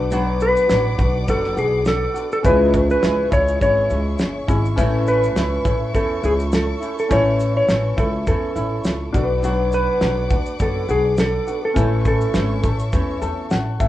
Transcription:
Already playing: upright bass B1, nylon-string guitar B3 D4 F#4, felt piano D4 F#4 B4, string section B4 D5 F#5 D6
0.11 nylon-string guitar B2 F#3 B3 D4 F#4, shaker
0.40 electric slide guitar B4, shaker
0.57 shaker
0.69 upright bass A1, nylon-string guitar F#3 B3 D4 F#4, snare, shaker
0.98 upright bass B1, nylon-string guitar B3 D4 F#4, kick, shaker
1.27 upright bass F#1, nylon-string guitar F#3 B3 D4 F#4, electric slide guitar A4, kick, shaker
1.44 snare
1.56 upright bass B1, nylon-string guitar B3 D4 F#4, electric slide guitar G#4, shaker
1.85 electric slide guitar A4, snare, shaker
2.14 nylon-string guitar B3 D4 F#4, shaker
2.32 electric slide guitar A4, shaker
2.43 upright bass C#2, nylon-string guitar C#3 E3 G#3 C#4 E4, felt piano C#4 E4, string section G#4 C#5 E5 C#6, electric slide guitar B4, kick, shaker
2.47 felt piano G#4
2.74 kick, shaker
2.90 electric slide guitar B4, shaker
3.01 upright bass C#2, nylon-string guitar E3 G#3 C#4 E4, snare, shaker
3.31 upright bass C#2, nylon-string guitar G#3 C#4 E4, electric slide guitar C#5, kick, shaker
3.48 shaker
3.60 upright bass G#1, nylon-string guitar E3 G#3 C#4 E4, electric slide guitar C#5, kick, shaker
3.89 upright bass C#2, nylon-string guitar G#3 C#4 E4, shaker
4.19 upright bass F#1, snare, shaker
4.48 upright bass G#1, nylon-string guitar G#3 C#4 E4, felt piano C#4 E4 G#4, kick, shaker
4.65 shaker
4.76 upright bass A1, nylon-string guitar A2 E3 A3 C#4 E4, felt piano C#4 E4, string section A4, kick, shaker
4.80 felt piano A4
5.07 electric slide guitar B4, shaker
5.24 shaker
5.35 upright bass C#2, nylon-string guitar E3 A3 C#4 E4, snare, shaker
5.65 upright bass A1, nylon-string guitar A3 C#4 E4, kick, shaker
5.93 upright bass E2, nylon-string guitar E3 A3 C#4 E4, electric slide guitar A4, kick, shaker
6.22 upright bass C#2, nylon-string guitar A3 C#4 E4, electric slide guitar G#4, shaker
6.40 shaker
6.52 electric slide guitar A4, snare, shaker
6.80 nylon-string guitar A3 C#4 E4, shaker
6.98 electric slide guitar A4, shaker
7.09 upright bass A1, nylon-string guitar A2 E3 A3 C#4 E4, felt piano C#4 E4, electric slide guitar C#5, kick, shaker
7.13 felt piano A4
7.40 shaker
7.57 electric slide guitar C#5
7.68 upright bass A1, nylon-string guitar E3 A3 C#4 E4, snare, shaker
7.97 upright bass C#2, nylon-string guitar A3 C#4 E4, electric slide guitar A4, kick, shaker
8.26 upright bass E2, nylon-string guitar E3 A3 C#4 E4, electric slide guitar A4, kick, shaker
8.55 upright bass A1, nylon-string guitar A3 C#4 E4, shaker
8.84 upright bass C#2, snare, shaker
9.13 upright bass B1, nylon-string guitar B3 D4 F#4, felt piano D4 F#4 A4, string section B4 D5 F#5 D6, kick, shaker
9.23 felt piano B4
9.43 nylon-string guitar B2 F#3 B3 D4 F#4, shaker
9.72 electric slide guitar B4, shaker
10.01 upright bass B1, nylon-string guitar F#3 B3 D4 F#4, snare, shaker
10.30 upright bass D2, nylon-string guitar B3 D4 F#4, kick, shaker
10.46 shaker
10.60 upright bass F#1, nylon-string guitar F#3 B3 D4 F#4, electric slide guitar A4, kick, shaker
10.89 upright bass B1, nylon-string guitar B3 D4 F#4, electric slide guitar G#4, shaker
11.17 electric slide guitar A4, snare, shaker
11.47 nylon-string guitar B3 D4 F#4, shaker
11.65 electric slide guitar A4
11.74 upright bass A1, nylon-string guitar A2 E3 A3 C#4 A4, felt piano C#4 E4 A4, string section A4 C#5 E5 C#6, kick, shaker
12.05 electric slide guitar A4, kick, shaker
12.21 shaker
12.34 upright bass G#1, nylon-string guitar E3 A3 C#4 A4, snare, shaker
12.63 upright bass A1, nylon-string guitar A3 C#4 A4, kick, shaker
12.79 shaker
12.92 upright bass E2, nylon-string guitar E3 A3 C#4 A4, kick, shaker
13.22 upright bass E2, nylon-string guitar A3 C#4 A4, felt piano A5, shaker
13.50 upright bass A1, felt piano F#5, snare, shaker
13.79 upright bass G#1, nylon-string guitar A3 C#4 A4, felt piano E5, kick, shaker

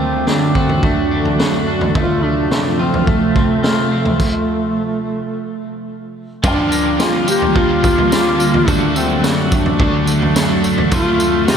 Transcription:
Already playing: ambient pad F#2 D3 F#3 A3 F#4 A4, duduk C4, clean electric guitar D4
0.00 clean electric guitar A3
0.27 clean electric guitar D4, duduk D4, snare
0.55 duduk C4, clean electric guitar F#4, kick
0.69 floor tom
0.83 clean electric guitar A3, duduk D4, kick, floor tom
1.11 clean electric guitar D4
1.25 floor tom
1.39 clean electric guitar F#4, snare
1.67 clean electric guitar D4
1.81 floor tom
1.95 ambient pad C3 F3 A3 F4 A4, clean electric guitar A3, duduk F4, kick, floor tom
2.23 clean electric guitar A3, duduk D4
2.51 clean electric guitar C4, duduk D4, snare
2.79 duduk C4, clean electric guitar F4
2.94 floor tom
3.07 clean electric guitar A3, duduk A3, kick, floor tom
3.35 clean electric guitar C4, kick
3.63 clean electric guitar F4, snare
3.92 clean electric guitar C4
4.05 floor tom
4.20 kick, crash
6.43 overdriven electric guitar G2 D3 F3 A#3 D4 G4, ambient pad D3 G3 A#3 F4 G4, clean electric guitar F3 F4, duduk D4, kick, floor tom, tambourine
6.72 clean electric guitar A#3, tambourine
7.00 clean electric guitar F4, duduk F4, snare, tambourine
7.27 clean electric guitar A#3, overdriven electric guitar A#3 D4 G4, duduk G4, tambourine
7.31 overdriven electric guitar F3
7.42 floor tom
7.55 overdriven electric guitar F3 A#3 D4, clean electric guitar D4, duduk F4, kick, floor tom
7.59 overdriven electric guitar G4
7.84 clean electric guitar A#3, kick, tambourine
7.98 floor tom
8.10 overdriven electric guitar F3 A#3 D4, clean electric guitar D4, snare, tambourine
8.15 overdriven electric guitar G4
8.40 clean electric guitar A#3, tambourine
8.54 floor tom
8.66 ambient pad F#2 F#3 A3 F#4 A4, overdriven electric guitar F#3 D4, clean electric guitar A3 F#4, duduk D4, kick, floor tom, tambourine
8.71 overdriven electric guitar F#4 A4
8.96 clean electric guitar A3, duduk C4, tambourine
9.24 duduk D4, clean electric guitar F#4, snare, tambourine
9.52 clean electric guitar A3, duduk D4, kick, tambourine
9.66 floor tom
9.79 overdriven electric guitar F#3 D4 F#4, clean electric guitar D4, kick, floor tom
9.83 overdriven electric guitar A4
10.07 clean electric guitar A3, tambourine
10.22 floor tom
10.35 overdriven electric guitar F#3 D4 F#4, clean electric guitar D4, snare, tambourine
10.39 overdriven electric guitar A4
10.64 clean electric guitar A3, tambourine
10.78 floor tom
10.91 ambient pad C3 F3 F4, overdriven electric guitar F3 C4 F4 A4, clean electric guitar A3 F4, duduk F4, kick, floor tom, tambourine
11.20 clean electric guitar A3, tambourine
11.48 clean electric guitar F4, duduk G4, snare, tambourine

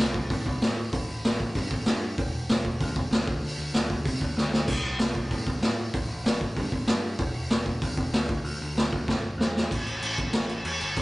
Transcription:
0.00 picked electric bass C2
0.14 picked electric bass C2, kick
0.30 picked electric bass A2, kick, open hi-hat
0.46 picked electric bass C2, kick
0.61 picked electric bass A2, snare, open hi-hat
0.92 picked electric bass A1, kick, open hi-hat
1.08 picked electric bass A1
1.25 picked electric bass A1, snare, open hi-hat
1.40 picked electric bass A1, kick
1.55 picked electric bass G2, kick, open hi-hat
1.71 picked electric bass A1, kick
1.86 picked electric bass G2, snare, open hi-hat
2.17 picked electric bass E1, kick, open hi-hat
2.33 picked electric bass E1
2.49 picked electric bass E1, snare, open hi-hat
2.65 picked electric bass E1, kick
2.80 picked electric bass D2, kick, open hi-hat
2.96 picked electric bass E1, kick
3.11 picked electric bass D2, snare, open hi-hat
3.27 picked electric bass D2, kick
3.43 picked electric bass D2, open hi-hat
3.58 picked electric bass D2
3.74 picked electric bass D2, snare, open hi-hat
3.90 picked electric bass D2, kick
4.05 picked electric bass C3, kick, open hi-hat
4.20 picked electric bass D2, kick
4.36 picked electric bass D2, snare
4.53 snare
4.68 picked electric bass C2, kick, crash
4.83 picked electric bass C2
4.98 picked electric bass C2, snare, open hi-hat
5.15 picked electric bass C2, kick
5.31 picked electric bass A2, kick, open hi-hat
5.46 picked electric bass C2, kick
5.61 picked electric bass A2, snare, open hi-hat
5.94 picked electric bass A1, kick, open hi-hat
6.08 picked electric bass A1
6.24 picked electric bass A1, snare, open hi-hat
6.40 picked electric bass A1, kick
6.57 picked electric bass G2, kick, open hi-hat
6.72 picked electric bass A1, kick
6.87 picked electric bass G2, snare, open hi-hat
7.19 picked electric bass E1, kick, open hi-hat
7.35 picked electric bass E1
7.50 picked electric bass E1, snare, open hi-hat
7.66 picked electric bass E1, kick
7.82 picked electric bass D2, kick, open hi-hat
7.97 picked electric bass E1, kick
8.12 picked electric bass D2, snare, open hi-hat
8.28 picked electric bass D2, kick
8.44 picked electric bass D2, open hi-hat
8.62 picked electric bass D2
8.75 picked electric bass D2, snare, open hi-hat
8.92 picked electric bass D2, kick
9.08 picked electric bass G1, kick, snare
9.22 picked electric bass G1
9.38 picked electric bass E2, snare
9.57 snare
9.71 picked electric bass A1, kick, crash
9.86 picked electric bass A1, crash
10.02 picked electric bass A1, crash
10.18 kick, crash
10.33 picked electric bass A1, snare, crash
10.49 crash
10.65 picked electric bass E2, crash
10.80 picked electric bass G1, crash
10.97 picked electric bass A1, kick, crash

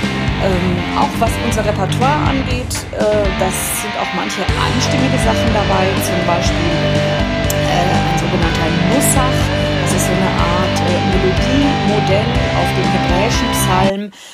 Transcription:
0.03 picked electric bass C2, distorted electric guitar C3 G3 C4, snare, open hi-hat
0.28 picked electric bass G1, distorted electric guitar G2 D3 G3, kick
0.52 picked electric bass G1, distorted electric guitar G2 D3, kick, open hi-hat
0.65 picked electric bass G1, distorted electric guitar G2 D3
0.77 picked electric bass F2, distorted electric guitar F3 C4 F4
0.90 snare
1.02 muted distorted electric guitar stroke, muted picked electric bass stroke, snare, open hi-hat
1.14 picked electric bass G1, distorted electric guitar G2 D3
1.27 picked electric bass G2, distorted electric guitar G3 D4 G4, kick
1.52 picked electric bass G1, distorted electric guitar G2 D3, kick, open hi-hat
1.64 picked electric bass G1, distorted electric guitar G2 D3
1.89 picked electric bass G1, distorted electric guitar G2 D3
2.01 picked electric bass G1, distorted electric guitar G2 D3, snare, open hi-hat
2.14 picked electric bass G1, distorted electric guitar G2 D3
2.26 picked electric bass C2, distorted electric guitar C3 G3, kick
2.38 picked electric bass G1, distorted electric guitar G2 D3
2.51 kick, open hi-hat
2.76 muted distorted electric guitar stroke, muted picked electric bass stroke
3.00 snare, open hi-hat
3.12 picked electric bass G1, distorted electric guitar G2 D3
3.25 picked electric bass D2, distorted electric guitar D3 A3 D4, kick
3.50 distorted electric guitar F2 C3 F3
3.75 distorted electric guitar A#2 F3 A#3
3.99 distorted electric guitar C3 G3 C4
4.24 distorted electric guitar G2 D3 G3
4.48 picked electric bass G1, distorted electric guitar G2 D3 G3 B3 D4, lead electric guitar B4, kick, crash
4.74 picked electric bass G1, crash
4.86 lead electric guitar E5
4.98 picked electric bass G1, snare, crash
5.23 picked electric bass G1, lead electric guitar D5, kick, crash
5.47 picked electric bass G1, lead electric guitar D5, kick, crash
5.72 picked electric bass G1, crash
5.97 picked electric bass G1, lead electric guitar E5, snare, crash
6.21 picked electric bass B1, crash
6.46 picked electric bass G1, distorted electric guitar G2 D3 G3 B3 D4, lead electric guitar D5, kick, crash
6.71 picked electric bass G1, snare, crash
6.83 lead electric guitar D5
6.95 picked electric bass G1, snare, crash
7.19 picked electric bass G1, lead electric guitar E5, kick, crash
7.44 picked electric bass G1, lead electric guitar D5, kick, crash
7.69 picked electric bass G1, lead electric guitar G5, crash
7.94 picked electric bass G1, snare, crash
8.18 picked electric bass B1, crash
8.42 picked electric bass G1, distorted electric guitar G2 D3 G3 B3 D4, lead electric guitar B4, kick, crash
8.67 picked electric bass G1, snare, crash
8.81 lead electric guitar E5
8.92 picked electric bass G1, snare, crash
9.16 picked electric bass G1, lead electric guitar D5, kick, crash
9.41 picked electric bass G1, lead electric guitar D5, kick, crash
9.66 picked electric bass G1, crash
9.90 picked electric bass G1, lead electric guitar E5, snare, crash
10.14 picked electric bass B1, crash
10.38 picked electric bass G1, distorted electric guitar G2 D3 G3 B3 D4, lead electric guitar D5, kick, crash
10.64 picked electric bass G1, crash
10.76 lead electric guitar G5
10.87 picked electric bass G1, snare, crash
11.12 picked electric bass G1, lead electric guitar E5, kick, crash
11.37 picked electric bass G1, lead electric guitar D5, kick, crash
11.62 picked electric bass G1, lead electric guitar G5, crash
11.87 picked electric bass G1, snare
11.98 high tom
12.10 picked electric bass B1, mid tom
12.22 floor tom
12.35 picked electric bass C2, distorted electric guitar C3 G3 C4, lead electric guitar E5, kick, crash
12.40 distorted electric guitar E4
12.59 picked electric bass C2, lead electric guitar G5, snare, crash
12.83 picked electric bass C2, snare, crash
13.09 picked electric bass C2, lead electric guitar A5, kick, crash
13.34 picked electric bass C2, lead electric guitar B5, kick, crash
13.59 picked electric bass C2, crash
13.72 lead electric guitar A5
13.84 picked electric bass C2, snare, crash

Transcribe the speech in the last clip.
Ähm, auch was unser Repertoire angeht, äh, das sind auch manche einstimmige Sachen dabei, zum Beispiel ein sogenannter Nussach. Das ist so eine Art äh, Melodiemodell auf den hebräischen Psalm.